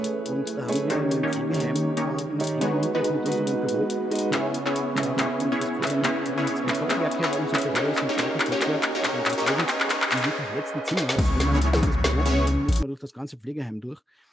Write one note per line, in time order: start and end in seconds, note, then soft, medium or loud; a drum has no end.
0.00 0.67 A3 medium
0.00 0.88 A3 medium
0.00 0.88 C#4 medium
0.00 0.88 E4 medium
0.00 0.68 G#4 medium
0.00 0.88 G#4 medium
0.00 0.69 B4 medium
0.00 0.88 B4 medium
0.00 0.69 C#5 loud
0.00 riser medium
0.04 closed hi-hat medium
0.26 closed hi-hat medium
0.47 closed hi-hat medium
0.67 0.87 A3 medium
0.67 0.88 G#4 medium
0.67 0.88 B4 medium
0.67 0.88 C#5 loud
0.67 closed hi-hat soft
0.72 closed hi-hat medium
0.75 closed hi-hat medium
0.88 1.51 D#3 medium
0.88 1.20 A#3 medium
0.88 1.20 C#4 medium
0.88 1.52 D#4 medium
0.88 1.20 D#4 medium
0.88 1.20 G4 medium
0.88 1.52 G4 medium
0.88 1.20 C#5 medium
0.88 closed hi-hat medium
0.92 1.53 C#5 medium
1.11 closed hi-hat medium
1.23 1.95 A#3 medium
1.23 1.95 C#4 medium
1.23 1.95 D#4 medium
1.23 1.95 G4 medium
1.23 1.95 C#5 loud
1.33 closed hi-hat medium
1.52 2.37 D#3 medium
1.52 2.37 D#4 medium
1.52 2.38 G4 medium
1.52 2.39 C#5 loud
1.52 closed hi-hat soft
1.60 closed hi-hat medium
1.76 closed hi-hat medium
1.97 2.17 A#3 medium
1.97 2.17 C#4 medium
1.97 2.17 D#4 medium
1.97 2.17 G4 medium
1.97 2.17 C#5 medium
1.97 closed hi-hat medium
2.18 closed hi-hat medium
2.39 2.59 D#3 medium
2.39 2.59 D#4 medium
2.39 2.59 G4 medium
2.39 2.60 C#5 loud
2.39 closed hi-hat soft
2.44 closed hi-hat medium
2.47 closed hi-hat medium
2.59 3.22 G#3 medium
2.59 2.92 G#3 medium
2.59 2.92 B3 medium
2.59 3.23 D#4 medium
2.59 2.92 D#4 medium
2.59 2.92 F#4 medium
2.59 3.24 F#4 medium
2.59 2.92 C#5 medium
2.59 closed hi-hat medium
2.63 3.24 B4 medium
2.83 closed hi-hat medium
2.95 4.31 G#3 medium
2.95 4.31 B3 medium
2.95 4.31 D#4 medium
2.95 4.31 F#4 medium
2.95 4.31 B4 medium
3.04 closed hi-hat medium
3.24 4.08 G#3 medium
3.24 4.09 D#4 medium
3.24 4.09 F#4 medium
3.24 closed hi-hat soft
3.28 4.10 B4 loud
3.28 closed hi-hat medium
3.47 closed hi-hat medium
3.69 closed hi-hat medium
3.90 closed hi-hat medium
4.11 4.30 G#3 medium
4.11 4.30 D#4 medium
4.11 4.30 F#4 medium
4.11 4.31 D#5 medium
4.11 closed hi-hat soft
4.15 closed hi-hat medium
4.19 closed hi-hat medium
4.31 4.94 C#3 medium
4.31 4.63 B3 medium
4.31 4.95 C#4 medium
4.31 4.63 C#4 medium
4.31 4.63 E4 medium
4.31 4.63 G#4 medium
4.31 4.95 B4 medium
4.31 4.63 C#5 medium
4.31 clap soft
4.31 closed hi-hat medium
4.35 4.96 E5 medium
4.54 closed hi-hat medium
4.66 5.17 B3 medium
4.66 5.17 C#4 medium
4.66 5.17 E4 medium
4.66 5.17 G#4 medium
4.66 5.17 C#5 medium
4.66 clap soft
4.76 closed hi-hat medium
4.95 5.15 C#3 medium
4.95 5.16 C#4 medium
4.95 5.17 B4 medium
4.95 clap medium
4.95 closed hi-hat soft
4.99 5.18 E5 medium
4.99 closed hi-hat medium
5.17 5.79 C#3 medium
5.17 5.49 B3 medium
5.17 5.80 C#4 medium
5.17 5.49 C#4 medium
5.17 5.49 E4 medium
5.17 5.49 G#4 medium
5.17 5.81 B4 medium
5.17 5.49 C#5 medium
5.17 5.82 E5 medium
5.17 clap soft
5.17 closed hi-hat medium
5.40 closed hi-hat medium
5.52 6.03 B3 medium
5.52 6.03 C#4 medium
5.52 6.03 E4 medium
5.52 6.03 G#4 medium
5.52 6.03 C#5 loud
5.61 closed hi-hat medium
5.81 6.01 C#3 medium
5.81 6.02 C#4 medium
5.81 6.03 B4 medium
5.81 clap medium
5.81 closed hi-hat soft
5.85 6.04 E5 loud
5.85 closed hi-hat medium
5.90 closed hi-hat medium
6.02 6.65 C#3 medium
6.02 6.35 B3 medium
6.02 6.66 C#4 medium
6.02 6.35 C#4 medium
6.02 6.35 E4 medium
6.02 6.35 G#4 medium
6.02 6.67 B4 medium
6.02 6.35 C#5 medium
6.02 clap medium
6.02 closed hi-hat medium
6.06 6.67 E5 medium
6.26 closed hi-hat medium
6.38 6.88 B3 medium
6.38 6.88 C#4 medium
6.38 6.88 E4 medium
6.38 6.88 G#4 medium
6.38 6.88 C#5 loud
6.47 closed hi-hat medium
6.67 6.86 C#3 medium
6.67 6.88 C#4 medium
6.67 6.89 B4 medium
6.67 6.89 E5 medium
6.67 clap medium
6.67 closed hi-hat soft
6.75 closed hi-hat medium
6.88 7.51 C#3 medium
6.88 7.21 B3 medium
6.88 7.52 C#4 medium
6.88 7.21 C#4 medium
6.88 7.21 E4 medium
6.88 7.21 G#4 medium
6.88 7.52 B4 medium
6.88 7.20 C#5 medium
6.88 7.53 E5 medium
6.88 clap medium
6.88 closed hi-hat medium
7.11 closed hi-hat medium
7.23 7.74 B3 medium
7.23 7.74 C#4 medium
7.23 7.74 E4 medium
7.23 7.74 G#4 medium
7.23 7.74 C#5 loud
7.23 clap medium
7.33 closed hi-hat medium
7.52 7.72 C#3 medium
7.52 7.73 C#4 medium
7.52 7.75 B4 medium
7.52 7.75 E5 loud
7.52 clap medium
7.52 closed hi-hat soft
7.58 closed hi-hat medium
7.62 closed hi-hat medium
7.74 8.15 C#3 medium
7.74 8.06 A#3 medium
7.74 8.16 C#4 medium
7.74 8.06 C#4 medium
7.74 8.06 D#4 medium
7.74 8.06 G4 medium
7.74 8.06 C#5 medium
7.74 clap medium
7.74 closed hi-hat medium
7.78 8.18 D#5 medium
7.97 clap medium
7.97 closed hi-hat medium
8.09 8.17 A#3 medium
8.09 8.17 C#4 medium
8.09 8.17 D#4 medium
8.09 8.17 G4 medium
8.09 8.17 C#5 loud
8.17 8.58 C#3 medium
8.17 8.49 A#3 medium
8.17 8.59 C#4 medium
8.17 8.49 C#4 medium
8.17 8.49 D#4 medium
8.17 8.49 G4 medium
8.17 8.60 A#4 medium
8.17 8.49 C#5 medium
8.17 clap medium
8.17 closed hi-hat medium
8.21 8.61 D#5 medium
8.40 clap medium
8.40 closed hi-hat soft
8.46 closed hi-hat medium
8.52 8.60 A#3 medium
8.52 8.60 C#4 medium
8.52 8.60 D#4 medium
8.52 8.60 G4 medium
8.52 8.60 C#5 loud
8.59 9.01 C#3 medium
8.59 8.92 A#3 medium
8.59 9.02 C#4 medium
8.59 8.92 C#4 medium
8.59 8.92 D#4 medium
8.59 8.92 G4 medium
8.59 9.03 A#4 medium
8.59 8.92 C#5 medium
8.59 9.04 D#5 medium
8.59 clap medium
8.59 closed hi-hat medium
8.83 clap medium
8.83 closed hi-hat medium
8.95 9.03 A#3 medium
8.95 9.03 C#4 medium
8.95 9.03 D#4 medium
8.95 9.03 G4 medium
8.95 9.03 C#5 loud
9.02 9.44 C#3 medium
9.02 9.35 A#3 medium
9.02 9.45 C#4 medium
9.02 9.35 C#4 medium
9.02 9.35 D#4 medium
9.02 9.35 G4 medium
9.02 9.46 A#4 medium
9.02 9.35 C#5 loud
9.02 clap medium
9.02 closed hi-hat medium
9.06 9.47 D#5 medium
9.26 clap medium
9.26 closed hi-hat soft
9.30 closed hi-hat medium
9.33 closed hi-hat medium
9.38 9.46 A#3 medium
9.38 9.46 C#4 medium
9.38 9.46 D#4 medium
9.38 9.46 G4 medium
9.38 9.46 C#5 loud
9.45 9.65 C#3 medium
9.45 9.67 B3 medium
9.45 9.66 C#4 medium
9.45 9.67 C#4 medium
9.45 9.67 D#4 medium
9.45 9.67 G#4 medium
9.45 9.67 B4 medium
9.45 9.67 C#5 medium
9.45 9.68 D#5 medium
9.45 clap medium
9.45 closed hi-hat medium
9.45 noise sweep medium
9.59 clap medium
9.67 9.86 C#3 medium
9.67 9.88 B3 medium
9.67 9.88 C#4 medium
9.67 9.89 D#4 medium
9.67 9.89 G#4 medium
9.67 9.89 B4 medium
9.67 9.89 C#5 medium
9.67 9.89 D#5 medium
9.67 clap medium
9.67 closed hi-hat medium
9.80 clap medium
9.88 10.08 C#3 medium
9.88 10.10 B3 medium
9.88 10.09 C#4 medium
9.88 10.10 C#4 medium
9.88 10.10 D#4 medium
9.88 10.10 G#4 medium
9.88 10.10 B4 medium
9.88 10.10 C#5 loud
9.88 clap loud
9.88 closed hi-hat medium
9.92 10.11 D#5 medium
10.02 clap medium
10.09 10.29 C#3 medium
10.09 10.31 B3 medium
10.09 10.31 C#4 medium
10.09 10.31 D#4 medium
10.09 10.31 G#4 medium
10.09 10.32 B4 medium
10.09 10.31 C#5 loud
10.09 10.32 D#5 medium
10.09 clap loud
10.09 closed hi-hat medium
10.17 closed hi-hat medium
10.23 clap medium
10.31 10.51 C#3 medium
10.31 10.52 C#4 medium
10.31 10.53 B4 medium
10.31 10.54 D#5 medium
10.52 10.72 C#3 medium
10.52 10.74 C#4 medium
10.52 10.75 B4 medium
10.56 10.75 D#5 medium
10.74 10.94 C#3 medium
10.74 10.95 C#4 medium
10.74 10.96 B4 medium
10.78 10.97 D#5 medium
10.88 snare medium
10.95 11.16 C#3 medium
10.95 11.17 C#4 medium
10.95 11.17 B4 medium
10.95 11.18 D#5 medium
10.95 snare medium
11.09 snare medium
11.19 12.58 C#2 loud
11.19 11.49 B3 medium
11.19 11.49 C#4 medium
11.19 11.49 E4 medium
11.19 11.49 G#4 medium
11.19 11.49 C#5 medium
11.19 11.49 C#6 loud
11.19 kick loud
11.19 closed hi-hat medium
11.19 crash loud
11.19 downlifter medium
11.40 snare medium
11.40 closed hi-hat medium
11.52 12.23 B3 medium
11.52 12.24 C#4 medium
11.52 12.23 E4 medium
11.52 12.23 G#4 medium
11.52 12.23 C#5 loud
11.52 12.24 C#6 medium
11.61 closed hi-hat medium
11.73 snare medium
11.83 kick loud
11.83 closed hi-hat medium
12.04 snare loud
12.04 closed hi-hat medium
12.26 12.46 B3 medium
12.26 12.46 C#4 medium
12.26 12.46 E4 medium
12.26 12.46 G#4 medium
12.26 12.46 C#5 medium
12.26 12.45 C#6 medium
12.26 closed hi-hat medium
12.47 closed hi-hat medium
12.69 12.83 A1 medium
12.69 closed hi-hat soft
12.72 closed hi-hat medium
12.76 closed hi-hat medium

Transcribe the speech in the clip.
Und da haben wir in einem Pflegeheim äh, uns eingemietet mit unserem Büro. Äh, und das Pflegeheim hat zwei Stockwerke. Unser Büro ist im zweiten Stockwerk, sozusagen ganz oben, im wirklich letzten Zimmer. Also wenn man in das Büro will, dann muss man durch das ganze Pflegeheim durch.